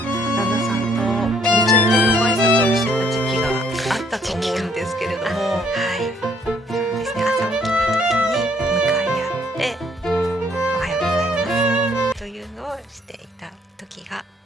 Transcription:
0.02 cello A#2, viola C#4, violin C#5 C#6
0.14 viola F4
0.26 viola C#4
0.38 viola F4
0.49 viola C#4
0.61 viola F4
0.73 viola C#4
0.84 viola F4
0.95 viola C#4
1.07 viola F4
1.19 viola C#4
1.31 viola F4
1.43 cello A2, viola F4, violin F5 F6
1.67 violin A5 A6
1.89 violin G5 G6
2.14 violin F5 F6
2.38 cello A#2, viola G4, violin E5 E6
2.62 violin D5 D6
2.87 cello C3, viola A4, violin C5 C6
3.35 viola A4
3.49 viola G4
3.72 viola F4
3.84 cello C3, viola G4
3.99 viola E4
4.22 viola F4
4.33 cello F2, violin F4, viola A4
4.57 cello F2, violin F4
4.69 violin G4, viola A#4
4.81 cello F2, violin F4 A4, viola C5
5.05 cello F2, violin F4
5.17 violin A#4, viola D5
5.28 cello F2, violin F4 C5, viola D#5
5.52 cello F2, violin F4
5.64 violin A#4, viola D5
5.75 cello A#2, violin F4 A#4, viola C#5
5.99 cello A#2, violin F4 G4, viola A#4
6.22 cello A#2, violin F4 A4, viola C5
6.45 cello A#2, violin F4, viola A4
6.69 cello A#2, violin F4, viola A#4
6.92 cello A#2, violin F4
7.04 violin A#4, viola C#5
7.15 cello A2, violin F4 A4, viola C5
7.38 cello A2, violin F4
7.52 violin A#4, viola D5
7.61 cello A2, violin F4 C5, viola E5
7.86 cello A2, violin F4
7.99 violin D5, viola F5
8.10 cello A#2, violin F4 C5, viola E5
8.34 cello A#2, violin F4 A#4, viola D5
8.57 cello C3, violin F4 A#4, viola D5
8.82 cello C3, violin F4
9.06 cello C3, violin F4 A4, viola C5
9.30 cello C3, violin F4
9.54 cello C3, violin E4
9.80 cello C3, violin E4
10.03 cello F2, violin F4, viola A4
10.40 violin G4, viola A#4
10.52 violin A4, viola C5
10.88 violin A#4, viola D5
11.00 cello F2, violin F4 C5, viola D#5
11.37 violin A#4, viola D5
11.46 cello A#2, violin F4 A#4, viola C#5
11.95 violin A4, viola C5

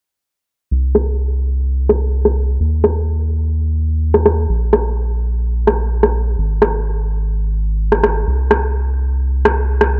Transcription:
0.71 analog synth bass C2
0.95 cross-stick
1.89 cross-stick
2.25 cross-stick
2.60 analog synth bass D#2
2.84 cross-stick
4.14 cross-stick
4.26 cross-stick
4.49 analog synth bass A#1
4.73 cross-stick
5.67 cross-stick
6.03 cross-stick
6.38 analog synth bass G#1
6.62 cross-stick
7.92 cross-stick
8.04 cross-stick
8.27 analog synth bass C2
8.51 cross-stick
9.45 cross-stick
9.81 cross-stick

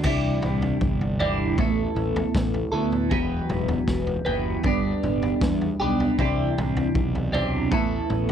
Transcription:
0.03 fingered electric bass C2, clean electric guitar C3 E3 G3 D4 E4, kick, floor tom, crash
0.42 fingered electric bass C2, floor tom, mid tom
0.62 floor tom
0.81 fingered electric bass G1, kick
1.01 floor tom
1.20 clean electric guitar C3 E3 G3 D4 E4, floor tom
1.58 fingered electric bass A1, clean electric guitar A3 B3 E4 A4, kick, floor tom
1.95 fingered electric bass A1, mid tom
2.16 floor tom
2.34 fingered electric bass A1, kick, snare, mid tom
2.54 floor tom
2.72 fingered electric bass D2, clean electric guitar A3 B3 E4 A4
2.92 mid tom
3.10 fingered electric bass E1, clean electric guitar E3 F#3 B3 G4 B4, kick, floor tom
3.50 fingered electric bass E1, floor tom, mid tom
3.68 floor tom
3.88 fingered electric bass E1, kick, snare
4.07 floor tom
4.25 fingered electric bass F#1, clean electric guitar E3 F#3 B3 G4 B4, floor tom
4.63 fingered electric bass G1, clean electric guitar G3 B3 D4 G4, kick, floor tom
5.03 fingered electric bass G1, mid tom
5.23 floor tom
5.41 fingered electric bass E2, kick, snare
5.61 floor tom
5.80 fingered electric bass B1, clean electric guitar G3 B3 D4 G4
6.00 floor tom
6.18 fingered electric bass C2, clean electric guitar C3 E3 C4 D4 G4, kick, floor tom
6.58 fingered electric bass C2, floor tom, mid tom
6.77 floor tom
6.94 fingered electric bass B1, kick
7.15 floor tom
7.32 clean electric guitar C3 E3 C4 D4 G4, floor tom
7.71 fingered electric bass A1, clean electric guitar A3 B3 E4 A4, kick, floor tom
8.10 fingered electric bass A1, mid tom

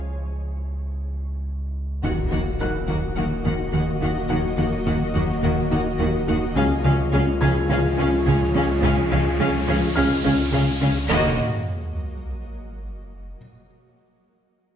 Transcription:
Already playing: sub bass C#2, felt piano C#6
2.03 sub bass D#1, double bass section D#2, analog synth bass D#2, cello section D#3, synth arpeggio sound D#3, ambient pad F#3 A#3 F#4 D#5, viola section A#3, french horn section A#3 F#4, violin section F#4 F#5, impact
2.31 double bass section D#2, analog synth bass D#2, cello section D#3, synth arpeggio sound F#3, viola section A#3, violin section F#4 F#5
2.60 double bass section D#2, cello section D#3, analog synth bass D#3, synth arpeggio sound A#3, viola section A#3, violin section F#4 F#5, felt piano F#6
2.88 analog synth bass D#2, double bass section D#2, cello section D#3, synth arpeggio sound F#3, viola section A#3, violin section F#4 F#5
3.15 analog synth bass D#2, double bass section D#2, synth arpeggio sound D#3, cello section D#3, viola section A#3, violin section F#4 F#5
3.44 double bass section D#2, cello section D#3, analog synth bass D#3, viola section A#3, synth arpeggio sound A#3, violin section F#4 F#5
3.72 analog synth bass D#2, double bass section D#2, cello section D#3, viola section A#3, violin section F#4 F#5
4.00 double bass section D#2, cello section D#3, analog synth bass D#3, viola section A#3, violin section F#4 F#5
4.29 analog synth bass D#2, double bass section D#2, cello section D#3, synth arpeggio sound D#3, viola section A#3, violin section F#4 F#5
4.58 analog synth bass D#2, double bass section D#2, cello section D#3, synth arpeggio sound F#3, viola section A#3, violin section F#4 F#5
4.86 double bass section D#2, cello section D#3, analog synth bass D#3, synth arpeggio sound A#3, viola section A#3, violin section F#4 F#5
5.14 double bass section D#2, analog synth bass D#2, cello section D#3, synth arpeggio sound F#3, viola section A#3, violin section F#4 F#5
5.42 double bass section D#2, analog synth bass D#2, cello section D#3, synth arpeggio sound D#3, viola section A#3, violin section F#4 F#5
5.71 double bass section D#2, cello section D#3, analog synth bass D#3, synth arpeggio sound A#3, viola section A#3, violin section F#4 F#5
5.99 double bass section D#2, analog synth bass D#2, cello section D#3, viola section A#3, violin section F#4 F#5
6.27 double bass section D#2, cello section D#3, analog synth bass D#3, viola section A#3, violin section F#4 F#5
6.55 sub bass C#2, analog synth bass C#2, double bass section C#2, synth arpeggio sound C#3, cello section C#3, ambient pad F3 G#3 G#4 C#5, french horn section G#3 F4, viola section C#4, violin section G#4 F5, riser
6.83 double bass section C#2, analog synth bass C#2, cello section C#3, synth arpeggio sound F3, viola section C#4, violin section G#4 F5
7.12 double bass section C#2, cello section C#3, analog synth bass C#3, synth arpeggio sound G#3, viola section C#4, violin section G#4 F5
7.41 analog synth bass C#2, double bass section C#2, cello section C#3, synth arpeggio sound F3, viola section C#4, violin section G#4 F5, felt piano G#6
7.69 analog synth bass C#2, double bass section C#2, cello section C#3, synth arpeggio sound C#3, viola section C#4, violin section G#4 F5
7.97 double bass section C#2, cello section C#3, analog synth bass C#3, synth arpeggio sound G#3, viola section C#4, violin section G#4 F5
8.26 analog synth bass C#2, double bass section C#2, cello section C#3, viola section C#4, violin section G#4 F5
8.54 double bass section C#2, cello section C#3, analog synth bass C#3, viola section C#4, violin section G#4 F5
8.82 analog synth bass C#2, double bass section C#2, cello section C#3, synth arpeggio sound C#3, viola section C#4, violin section G#4 F5
9.11 analog synth bass C#2, double bass section C#2, cello section C#3, synth arpeggio sound F3, viola section C#4, violin section G#4 F5
9.39 double bass section C#2, cello section C#3, analog synth bass C#3, synth arpeggio sound G#3, viola section C#4, violin section G#4 F5
9.68 double bass section C#2, analog synth bass C#2, cello section C#3, synth arpeggio sound F3, viola section C#4, violin section G#4 F5
9.95 double bass section C#2, analog synth bass C#2, cello section C#3, synth arpeggio sound C#3, viola section C#4, violin section G#4 F5, felt piano F6
10.24 double bass section C#2, cello section C#3, analog synth bass C#3, synth arpeggio sound G#3, viola section C#4, violin section G#4 F5
10.52 double bass section C#2, analog synth bass C#2, cello section C#3, viola section C#4, violin section G#4 F5
10.81 double bass section C#2, cello section C#3, analog synth bass C#3, viola section C#4, violin section G#4 F5
11.09 sub bass D#1, double bass section D#2, cello section D#3, viola section A#3, french horn section A#3 F#4, violin section F#4 D#5, sub drop

